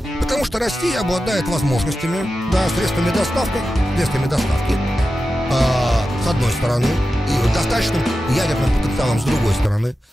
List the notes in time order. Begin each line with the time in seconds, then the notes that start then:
0.05 D3
0.36 E2
0.67 B2
1.30 G2
1.92 D3
2.23 A2
2.52 A1 A2 E3 A3 C#4 A4, kick, crash
2.83 A1
2.98 A3 C#4 A4
3.12 E2 A2 E3 A3 C#4 A4, snare, closed hi-hat
3.31 snare
3.44 F#1 E3 A3 C#4 A4
3.61 muted distorted electric guitar stroke, snare
3.75 G1 G2 D3 G3 B3 D4 G4, kick, closed hi-hat
3.91 G3 B3 D4 G4
4.07 D2 G3 B3 D4 G4
4.23 muted distorted electric guitar stroke
4.37 G1 G2 D3 G3 B3 D4, snare, closed hi-hat
4.41 G4
4.68 G1, kick
4.84 G3 B3 D4 G4
4.98 E1 E2 B2 E3 B3 E4 G#4, kick, closed hi-hat
5.28 E1
5.44 E3 B3 E4 G#4
5.59 F#1 E2 B2 E3 B3 E4 G#4, kick, snare, closed hi-hat
5.89 G1 G2 D3 G3 B3 D4 G4, kick
6.05 muted distorted electric guitar stroke, snare
6.21 G1, closed hi-hat
6.35 G3 B3 D4 G4
6.50 D2 G3 B3 D4 G4
6.67 muted distorted electric guitar stroke
6.81 G1 G2 D3 G3 B3 D4 G4, snare, closed hi-hat
6.98 kick
7.13 G1, kick
7.27 G3 B3 D4 G4, snare
7.43 A1 A2 E3 A3 C#4 A4, kick, crash
7.75 A1
7.90 A3 C#4 A4
8.05 E2 A2 E3 A3 C#4 A4, snare, closed hi-hat
8.36 A1 E3 A3 C#4 A4
8.52 muted distorted electric guitar stroke, snare
8.66 G1 G2 D3 G3 B3 D4 G4, kick, closed hi-hat
8.81 G3 B3 D4 G4
8.96 D2 G3 B3 D4 G4
9.13 muted distorted electric guitar stroke
9.26 G1 G2 D3 G3 B3 D4 G4, snare, closed hi-hat
9.60 D#2, kick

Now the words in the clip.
Потому что Россия обладает возможностями, да, средствами доставки, средствами доставки, э, с одной стороны, достаточным ядерным потенциалом с другой стороны,